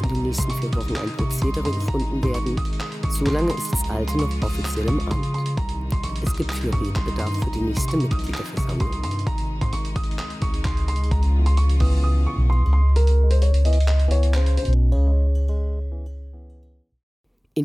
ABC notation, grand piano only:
X:1
M:4/4
L:1/16
Q:1/4=130
K:Cphr
V:1 name="Grand piano"
b3 c' d'2 e'2 e'2 d'2 c'2 c'2 | b3 c' d'2 e'2 e'2 d'2 c'2 c'2 | b3 c' d'2 e'2 e'2 d'2 c'2 c'2 | b3 c' d'2 e'2 e'2 d'2 c'2 c'2 |
b3 c' d'2 e'2 e'2 d'2 c'2 c'2 | b3 c' d'2 e'2 e'2 d'2 c'2 c'2 | b3 c' d'2 e'2 e'2 d'2 c'2 c'2 | B3 c d2 e2 e2 d2 c2 c2 |]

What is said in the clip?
in den nächsten vier Wochen ein Prozedere gefunden werden. Solange ist das alte noch offiziell im Amt. Es gibt viel Redebedarf für die nächste Mitgliederversammlung. In